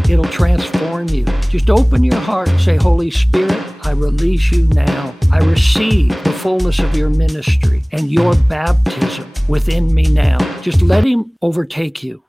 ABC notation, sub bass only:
X:1
M:4/4
L:1/16
Q:"Swing 16ths" 1/4=87
K:Bbm
V:1 name="Sub bass" clef=bass
B,,, z B,,, z3 F,,,3 D,, B,,, z3 F,,2 | B,,, z B,,, z3 F,,,3 B,,, B,,, z3 F,,2 | B,,, z B,,, z3 F,,,3 B,,, z4 z B,, | B,,, z B,,, z3 F,,,3 D,, B,,, z3 F,,2 |]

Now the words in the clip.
It'll transform you. Just open your heart and say, Holy Spirit, I release you now. I receive the fullness of your ministry and your baptism within me now. Just let him overtake you.